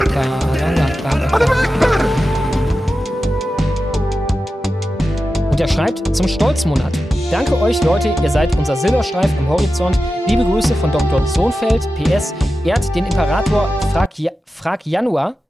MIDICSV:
0, 0, Header, 1, 6, 480
1, 0, Start_track
1, 0, Tempo, 705882
1, 997, Time_signature, 4, 2, 24, 8
1, 9559, End_track
2, 0, Start_track
2, 0, Title_t, "Analog synth pad"
2, 0, Program_c, 0, 89
2, 0, Note_on_c, 0, 62, 77
2, 0, Note_on_c, 0, 69, 70
2, 0, Note_on_c, 0, 72, 70
2, 0, Note_on_c, 0, 74, 71
2, 0, Note_on_c, 0, 77, 85
2, 970, Note_off_c, 0, 77, 0
2, 971, Note_off_c, 0, 62, 0
2, 971, Note_off_c, 0, 72, 0
2, 997, Note_on_c, 0, 55, 79
2, 997, Note_on_c, 0, 67, 71
2, 997, Note_on_c, 0, 71, 73
2, 4810, Note_off_c, 0, 55, 0
2, 4810, Note_off_c, 0, 67, 0
2, 4810, Note_off_c, 0, 69, 0
2, 4810, Note_off_c, 0, 71, 0
2, 4812, Note_off_c, 0, 74, 0
2, 4837, Note_on_c, 0, 81, 87
2, 4838, Note_on_c, 0, 65, 79
2, 4838, Note_on_c, 0, 69, 74
2, 4838, Note_on_c, 0, 74, 74
2, 6738, Note_off_c, 0, 74, 0
2, 6757, Note_on_c, 0, 76, 75
2, 8650, Note_off_c, 0, 65, 0
2, 8650, Note_off_c, 0, 69, 0
2, 8658, Note_off_c, 0, 76, 0
2, 8675, Note_on_c, 0, 67, 80
2, 8675, Note_on_c, 0, 71, 74
2, 8676, Note_on_c, 0, 74, 72
2, 9559, Note_off_c, 0, 67, 0
2, 9559, Note_off_c, 0, 71, 0
2, 9559, Note_off_c, 0, 74, 0
2, 9559, Note_off_c, 0, 81, 0
2, 9559, End_track
3, 0, Start_track
3, 0, Title_t, "Analog synth lead"
3, 0, Program_c, 1, 81
3, 0, Note_on_c, 1, 67, 108
3, 902, Note_off_c, 1, 67, 0
3, 998, Note_on_c, 1, 69, 117
3, 1958, Note_on_c, 1, 71, 105
3, 1969, Note_off_c, 1, 69, 0
3, 2675, Note_on_c, 1, 67, 99
3, 2685, Note_off_c, 1, 71, 0
3, 3300, Note_off_c, 1, 67, 0
3, 3397, Note_on_c, 1, 64, 109
3, 4741, Note_off_c, 1, 64, 0
3, 4836, Note_on_c, 1, 65, 119
3, 5795, Note_on_c, 1, 67, 108
3, 5806, Note_off_c, 1, 65, 0
3, 6420, Note_off_c, 1, 67, 0
3, 6515, Note_on_c, 1, 65, 108
3, 7237, Note_on_c, 1, 67, 113
3, 7247, Note_off_c, 1, 65, 0
3, 8581, Note_off_c, 1, 67, 0
3, 8678, Note_on_c, 1, 67, 118
3, 9559, Note_off_c, 1, 67, 0
3, 9559, End_track
4, 0, Start_track
4, 0, Title_t, "String machine"
4, 0, Program_c, 2, 50
4, 4837, Note_on_c, 2, 65, 114
4, 5797, Note_off_c, 2, 65, 0
4, 5797, Note_on_c, 2, 67, 101
4, 6421, Note_off_c, 2, 67, 0
4, 6515, Note_on_c, 2, 65, 100
4, 7235, Note_on_c, 2, 67, 107
4, 7236, Note_off_c, 2, 65, 0
4, 8580, Note_off_c, 2, 67, 0
4, 8674, Note_on_c, 2, 67, 118
4, 9559, Note_off_c, 2, 67, 0
4, 9559, End_track
5, 0, Start_track
5, 0, Title_t, "Analog synth bass"
5, 0, Program_c, 3, 38
5, 40, Note_on_c, 3, 38, 77
5, 145, Note_off_c, 3, 38, 0
5, 279, Note_on_c, 3, 38, 84
5, 490, Note_off_c, 3, 38, 0
5, 519, Note_on_c, 3, 38, 85
5, 624, Note_off_c, 3, 38, 0
5, 758, Note_on_c, 3, 38, 98
5, 969, Note_off_c, 3, 38, 0
5, 1000, Note_on_c, 3, 31, 98
5, 1210, Note_off_c, 3, 31, 0
5, 1237, Note_on_c, 3, 31, 81
5, 1449, Note_off_c, 3, 31, 0
5, 1477, Note_on_c, 3, 31, 96
5, 1688, Note_off_c, 3, 31, 0
5, 1717, Note_on_c, 3, 31, 92
5, 1823, Note_off_c, 3, 31, 0
5, 1837, Note_on_c, 3, 43, 96
5, 1943, Note_off_c, 3, 43, 0
5, 1957, Note_on_c, 3, 31, 85
5, 2063, Note_off_c, 3, 31, 0
5, 2197, Note_on_c, 3, 31, 88
5, 2303, Note_off_c, 3, 31, 0
5, 2437, Note_on_c, 3, 31, 93
5, 2648, Note_off_c, 3, 31, 0
5, 2676, Note_on_c, 3, 31, 87
5, 2888, Note_off_c, 3, 31, 0
5, 2921, Note_on_c, 3, 43, 87
5, 3025, Note_off_c, 3, 43, 0
5, 3156, Note_on_c, 3, 43, 77
5, 3368, Note_off_c, 3, 43, 0
5, 3397, Note_on_c, 3, 31, 94
5, 3609, Note_off_c, 3, 31, 0
5, 3638, Note_on_c, 3, 31, 91
5, 3743, Note_off_c, 3, 31, 0
5, 3756, Note_on_c, 3, 31, 91
5, 3863, Note_off_c, 3, 31, 0
5, 3879, Note_on_c, 3, 43, 94
5, 3984, Note_off_c, 3, 43, 0
5, 4118, Note_on_c, 3, 31, 104
5, 4329, Note_off_c, 3, 31, 0
5, 4359, Note_on_c, 3, 38, 88
5, 4569, Note_off_c, 3, 38, 0
5, 4594, Note_on_c, 3, 40, 90
5, 4807, Note_off_c, 3, 40, 0
5, 4835, Note_on_c, 3, 38, 98
5, 5048, Note_off_c, 3, 38, 0
5, 5079, Note_on_c, 3, 38, 84
5, 5290, Note_off_c, 3, 38, 0
5, 5318, Note_on_c, 3, 38, 103
5, 5529, Note_off_c, 3, 38, 0
5, 5557, Note_on_c, 3, 38, 94
5, 5663, Note_off_c, 3, 38, 0
5, 5677, Note_on_c, 3, 26, 98
5, 5783, Note_off_c, 3, 26, 0
5, 5797, Note_on_c, 3, 38, 89
5, 5903, Note_off_c, 3, 38, 0
5, 6037, Note_on_c, 3, 38, 90
5, 6143, Note_off_c, 3, 38, 0
5, 6278, Note_on_c, 3, 38, 95
5, 6489, Note_off_c, 3, 38, 0
5, 6517, Note_on_c, 3, 38, 90
5, 6729, Note_off_c, 3, 38, 0
5, 6753, Note_on_c, 3, 26, 87
5, 6861, Note_off_c, 3, 26, 0
5, 6997, Note_on_c, 3, 26, 75
5, 7209, Note_off_c, 3, 26, 0
5, 7236, Note_on_c, 3, 38, 97
5, 7448, Note_off_c, 3, 38, 0
5, 7476, Note_on_c, 3, 38, 98
5, 7583, Note_off_c, 3, 38, 0
5, 7602, Note_on_c, 3, 38, 91
5, 7705, Note_off_c, 3, 38, 0
5, 7723, Note_on_c, 3, 38, 84
5, 7826, Note_off_c, 3, 38, 0
5, 7958, Note_on_c, 3, 38, 86
5, 8169, Note_off_c, 3, 38, 0
5, 8197, Note_on_c, 3, 38, 89
5, 8303, Note_off_c, 3, 38, 0
5, 8438, Note_on_c, 3, 38, 99
5, 8649, Note_off_c, 3, 38, 0
5, 8679, Note_on_c, 3, 31, 95
5, 8890, Note_off_c, 3, 31, 0
5, 8915, Note_on_c, 3, 31, 82
5, 9128, Note_off_c, 3, 31, 0
5, 9155, Note_on_c, 3, 31, 99
5, 9368, Note_off_c, 3, 31, 0
5, 9396, Note_on_c, 3, 31, 92
5, 9502, Note_off_c, 3, 31, 0
5, 9520, Note_on_c, 3, 43, 98
5, 9559, Note_off_c, 3, 43, 0
5, 9559, End_track
6, 0, Start_track
6, 0, Title_t, "Drums"
6, 38, Note_on_c, 9, 42, 61
6, 40, Note_on_c, 9, 36, 99
6, 106, Note_off_c, 9, 42, 0
6, 108, Note_off_c, 9, 36, 0
6, 159, Note_on_c, 9, 42, 37
6, 227, Note_off_c, 9, 42, 0
6, 279, Note_on_c, 9, 42, 87
6, 347, Note_off_c, 9, 42, 0
6, 399, Note_on_c, 9, 42, 35
6, 467, Note_off_c, 9, 42, 0
6, 520, Note_on_c, 9, 38, 112
6, 520, Note_on_c, 9, 42, 62
6, 588, Note_off_c, 9, 38, 0
6, 588, Note_off_c, 9, 42, 0
6, 640, Note_on_c, 9, 42, 37
6, 708, Note_off_c, 9, 42, 0
6, 759, Note_on_c, 9, 42, 86
6, 827, Note_off_c, 9, 42, 0
6, 879, Note_on_c, 9, 42, 35
6, 947, Note_off_c, 9, 42, 0
6, 998, Note_on_c, 9, 42, 64
6, 1000, Note_on_c, 9, 36, 109
6, 1066, Note_off_c, 9, 42, 0
6, 1068, Note_off_c, 9, 36, 0
6, 1119, Note_on_c, 9, 42, 39
6, 1187, Note_off_c, 9, 42, 0
6, 1238, Note_on_c, 9, 42, 90
6, 1306, Note_off_c, 9, 42, 0
6, 1358, Note_on_c, 9, 42, 39
6, 1426, Note_off_c, 9, 42, 0
6, 1479, Note_on_c, 9, 38, 108
6, 1479, Note_on_c, 9, 42, 63
6, 1547, Note_off_c, 9, 38, 0
6, 1547, Note_off_c, 9, 42, 0
6, 1599, Note_on_c, 9, 42, 38
6, 1667, Note_off_c, 9, 42, 0
6, 1719, Note_on_c, 9, 42, 87
6, 1787, Note_off_c, 9, 42, 0
6, 1837, Note_on_c, 9, 36, 100
6, 1840, Note_on_c, 9, 42, 35
6, 1905, Note_off_c, 9, 36, 0
6, 1908, Note_off_c, 9, 42, 0
6, 1957, Note_on_c, 9, 36, 113
6, 1958, Note_on_c, 9, 42, 62
6, 2025, Note_off_c, 9, 36, 0
6, 2026, Note_off_c, 9, 42, 0
6, 2078, Note_on_c, 9, 42, 38
6, 2146, Note_off_c, 9, 42, 0
6, 2198, Note_on_c, 9, 42, 87
6, 2266, Note_off_c, 9, 42, 0
6, 2318, Note_on_c, 9, 42, 37
6, 2386, Note_off_c, 9, 42, 0
6, 2438, Note_on_c, 9, 38, 111
6, 2438, Note_on_c, 9, 42, 64
6, 2506, Note_off_c, 9, 38, 0
6, 2506, Note_off_c, 9, 42, 0
6, 2559, Note_on_c, 9, 42, 37
6, 2627, Note_off_c, 9, 42, 0
6, 2679, Note_on_c, 9, 42, 89
6, 2747, Note_off_c, 9, 42, 0
6, 2799, Note_on_c, 9, 42, 36
6, 2867, Note_off_c, 9, 42, 0
6, 2918, Note_on_c, 9, 42, 66
6, 2921, Note_on_c, 9, 36, 102
6, 2986, Note_off_c, 9, 42, 0
6, 2989, Note_off_c, 9, 36, 0
6, 3040, Note_on_c, 9, 42, 39
6, 3108, Note_off_c, 9, 42, 0
6, 3159, Note_on_c, 9, 42, 91
6, 3227, Note_off_c, 9, 42, 0
6, 3279, Note_on_c, 9, 42, 39
6, 3347, Note_off_c, 9, 42, 0
6, 3400, Note_on_c, 9, 38, 109
6, 3400, Note_on_c, 9, 42, 65
6, 3468, Note_off_c, 9, 38, 0
6, 3468, Note_off_c, 9, 42, 0
6, 3519, Note_on_c, 9, 42, 40
6, 3587, Note_off_c, 9, 42, 0
6, 3638, Note_on_c, 9, 42, 91
6, 3706, Note_off_c, 9, 42, 0
6, 3757, Note_on_c, 9, 36, 87
6, 3759, Note_on_c, 9, 42, 36
6, 3825, Note_off_c, 9, 36, 0
6, 3827, Note_off_c, 9, 42, 0
6, 3877, Note_on_c, 9, 42, 65
6, 3879, Note_on_c, 9, 36, 109
6, 3945, Note_off_c, 9, 42, 0
6, 3947, Note_off_c, 9, 36, 0
6, 3997, Note_on_c, 9, 42, 39
6, 4065, Note_off_c, 9, 42, 0
6, 4116, Note_on_c, 9, 42, 93
6, 4184, Note_off_c, 9, 42, 0
6, 4236, Note_on_c, 9, 42, 38
6, 4304, Note_off_c, 9, 42, 0
6, 4355, Note_on_c, 9, 38, 113
6, 4355, Note_on_c, 9, 42, 66
6, 4423, Note_off_c, 9, 38, 0
6, 4423, Note_off_c, 9, 42, 0
6, 4476, Note_on_c, 9, 42, 39
6, 4544, Note_off_c, 9, 42, 0
6, 4595, Note_on_c, 9, 36, 53
6, 4596, Note_on_c, 9, 38, 62
6, 4596, Note_on_c, 9, 42, 94
6, 4663, Note_off_c, 9, 36, 0
6, 4664, Note_off_c, 9, 38, 0
6, 4664, Note_off_c, 9, 42, 0
6, 4717, Note_on_c, 9, 38, 68
6, 4717, Note_on_c, 9, 42, 39
6, 4785, Note_off_c, 9, 38, 0
6, 4785, Note_off_c, 9, 42, 0
6, 4835, Note_on_c, 9, 36, 109
6, 4836, Note_on_c, 9, 42, 96
6, 4836, Note_on_c, 9, 49, 106
6, 4903, Note_off_c, 9, 36, 0
6, 4904, Note_off_c, 9, 42, 0
6, 4904, Note_off_c, 9, 49, 0
6, 5077, Note_on_c, 9, 42, 70
6, 5145, Note_off_c, 9, 42, 0
6, 5317, Note_on_c, 9, 38, 118
6, 5317, Note_on_c, 9, 42, 98
6, 5385, Note_off_c, 9, 38, 0
6, 5385, Note_off_c, 9, 42, 0
6, 5557, Note_on_c, 9, 42, 69
6, 5625, Note_off_c, 9, 42, 0
6, 5677, Note_on_c, 9, 36, 58
6, 5745, Note_off_c, 9, 36, 0
6, 5797, Note_on_c, 9, 42, 98
6, 5798, Note_on_c, 9, 36, 127
6, 5865, Note_off_c, 9, 42, 0
6, 5866, Note_off_c, 9, 36, 0
6, 6036, Note_on_c, 9, 42, 70
6, 6104, Note_off_c, 9, 42, 0
6, 6276, Note_on_c, 9, 38, 118
6, 6276, Note_on_c, 9, 42, 95
6, 6344, Note_off_c, 9, 38, 0
6, 6344, Note_off_c, 9, 42, 0
6, 6515, Note_on_c, 9, 46, 81
6, 6583, Note_off_c, 9, 46, 0
6, 6753, Note_on_c, 9, 36, 127
6, 6756, Note_on_c, 9, 42, 97
6, 6821, Note_off_c, 9, 36, 0
6, 6824, Note_off_c, 9, 42, 0
6, 6997, Note_on_c, 9, 42, 71
6, 7065, Note_off_c, 9, 42, 0
6, 7236, Note_on_c, 9, 38, 124
6, 7236, Note_on_c, 9, 42, 99
6, 7304, Note_off_c, 9, 38, 0
6, 7304, Note_off_c, 9, 42, 0
6, 7476, Note_on_c, 9, 42, 71
6, 7544, Note_off_c, 9, 42, 0
6, 7602, Note_on_c, 9, 36, 57
6, 7670, Note_off_c, 9, 36, 0
6, 7715, Note_on_c, 9, 42, 97
6, 7723, Note_on_c, 9, 36, 124
6, 7783, Note_off_c, 9, 42, 0
6, 7791, Note_off_c, 9, 36, 0
6, 7955, Note_on_c, 9, 42, 68
6, 7958, Note_on_c, 9, 36, 114
6, 8023, Note_off_c, 9, 42, 0
6, 8026, Note_off_c, 9, 36, 0
6, 8196, Note_on_c, 9, 38, 125
6, 8196, Note_on_c, 9, 42, 99
6, 8264, Note_off_c, 9, 38, 0
6, 8264, Note_off_c, 9, 42, 0
6, 8436, Note_on_c, 9, 46, 78
6, 8438, Note_on_c, 9, 36, 65
6, 8504, Note_off_c, 9, 46, 0
6, 8506, Note_off_c, 9, 36, 0
6, 8676, Note_on_c, 9, 42, 92
6, 8679, Note_on_c, 9, 36, 113
6, 8744, Note_off_c, 9, 42, 0
6, 8747, Note_off_c, 9, 36, 0
6, 8916, Note_on_c, 9, 42, 68
6, 8984, Note_off_c, 9, 42, 0
6, 9155, Note_on_c, 9, 38, 127
6, 9155, Note_on_c, 9, 42, 95
6, 9223, Note_off_c, 9, 38, 0
6, 9223, Note_off_c, 9, 42, 0
6, 9396, Note_on_c, 9, 42, 68
6, 9464, Note_off_c, 9, 42, 0
6, 9520, Note_on_c, 9, 36, 67
6, 9559, Note_off_c, 9, 36, 0
6, 9559, End_track
0, 0, End_of_file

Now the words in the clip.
Allahu Akbar! Und er schreibt zum Stolzmonat. Danke euch, Leute, ihr seid unser Silberstreif am Horizont. Liebe Grüße von Dr. Zonfeld. PS, ehrt den Imperator Frag, ja Frag Januar.